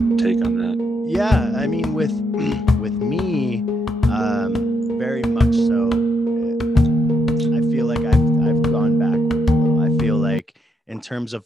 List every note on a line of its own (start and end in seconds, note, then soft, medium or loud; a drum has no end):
0.00 0.45 A#3 medium
0.11 0.45 A#4 medium
0.45 0.80 A#3 medium
0.45 cajon slap soft
0.63 cajon slap soft
0.79 1.14 A#4 medium
1.15 1.31 A#3 medium
1.15 cajon slap soft
1.30 1.98 G#3 medium
1.30 cajon bass medium
1.64 1.99 G#4 medium
1.84 cajon slap soft
2.00 2.33 G#3 medium
2.18 cajon slap soft
2.34 2.68 G#4 medium
2.52 cajon slap soft
2.67 3.01 G#3 medium
2.67 cajon bass medium
2.85 cajon slap soft
3.01 3.35 G#4 medium
3.19 cajon slap soft
3.34 3.69 G#3 medium
3.68 4.03 G#4 medium
3.68 cajon slap soft
3.87 cajon slap soft
4.03 4.21 A#3 medium
4.03 cajon bass medium
4.21 4.55 A#4 medium
4.55 4.89 A#3 medium
4.55 cajon slap soft
4.90 5.24 A#4 medium
4.90 cajon slap soft
5.24 5.40 A#3 medium
5.24 cajon slap soft
5.41 5.91 A#3 medium
5.41 cajon bass medium
5.58 5.92 A#4 medium
5.58 cajon slap soft
5.92 6.26 A#3 medium
5.92 cajon slap soft
6.27 6.60 A#4 medium
6.43 cajon slap soft
6.60 6.75 A#3 medium
6.60 cajon slap soft
6.75 8.08 D#3 medium
6.75 7.10 A#3 medium
6.75 cajon bass medium
7.10 7.44 A#4 medium
7.28 cajon slap soft
7.45 7.78 A#3 medium
7.62 cajon slap soft
7.78 8.12 A#4 medium
7.96 cajon slap medium
8.12 9.44 D#3 medium
8.12 8.46 A#3 medium
8.12 cajon bass medium
8.30 cajon slap soft
8.46 8.80 A#4 medium
8.64 cajon slap medium
8.80 9.14 A#3 medium
9.14 9.48 A#4 medium
9.14 cajon slap soft
9.31 cajon slap soft
9.48 10.39 D#3 medium
9.48 9.65 A#3 medium
9.48 cajon bass medium
9.48 cajon slap soft
9.65 9.99 A#4 medium
9.99 10.33 A#3 medium
9.99 cajon slap soft
10.33 10.39 A#4 medium